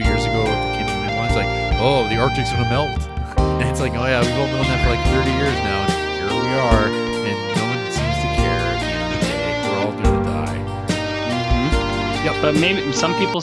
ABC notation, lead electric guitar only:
X:1
M:4/4
L:1/16
Q:1/4=72
K:Eblyd
V:1 name="Lead electric guitar"
f2 g3 f3 g6 z2 | z4 [Ee]2 [Ff]4 [Gg]4 [Bb]2- | [Bb]4 [Gg]2 [Ff]4 [Ee]2 [Dd]3 z | z4 [Ee]2 [Ff]4 [Gg]4 [Bb]2 |]